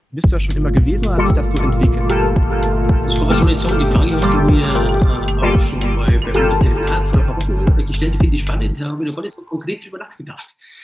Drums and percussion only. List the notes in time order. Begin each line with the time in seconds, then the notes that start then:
0.24 kick
0.50 closed hi-hat
0.77 kick
1.03 closed hi-hat
1.30 kick
1.56 closed hi-hat
1.83 kick
2.09 closed hi-hat
2.36 kick
2.63 closed hi-hat
2.89 kick
3.16 closed hi-hat
3.42 kick
3.69 closed hi-hat
3.95 kick
4.22 closed hi-hat
4.48 kick
4.75 closed hi-hat
4.89 claves
5.02 kick
5.28 closed hi-hat, claves
5.55 kick
5.81 closed hi-hat, claves
6.08 kick
6.22 claves
6.34 closed hi-hat
6.61 kick
6.87 closed hi-hat
7.14 kick
7.41 closed hi-hat
7.67 kick
7.94 closed hi-hat
8.20 kick
8.47 closed hi-hat